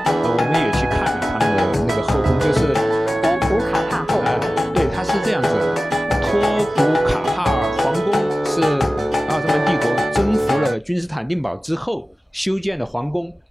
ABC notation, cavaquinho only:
X:1
M:4/4
L:1/16
Q:1/4=89
K:A
V:1 name="Cavaquinho"
[DGBe] [GBe] z [GBe]2 [GBe] [DGBe] [GBe] [DGBe] [GBe] z [GBe]2 [GBe] [DGBe] [GBe] | [ABca] [Bca]2 [ABca] z [Bca] [ABca] [Bca] [ABca]2 [ABca] [ABca] z [Bca] [ABca] [Bca] | [DGBe] [GBe]2 [DGBe] z [GBe] [DGBe] [GBe] [DGBe]2 [DGBe] [DGBe] z [GBe] [DGBe] [GBe] | [DAdf] [Adf]2 [DAdf] z [Adf] [DAdf] [Adf] [DAdf]2 [DAdf] [DAdf] z [Adf] [DAdf] [Adf] |]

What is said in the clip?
呃我们也去看了他们的那个后宫，就是托普卡帕后宫。呃，对，它是这样子。托普卡帕皇宫是奥斯曼帝国征服了君士坦丁堡之后修建的皇宫。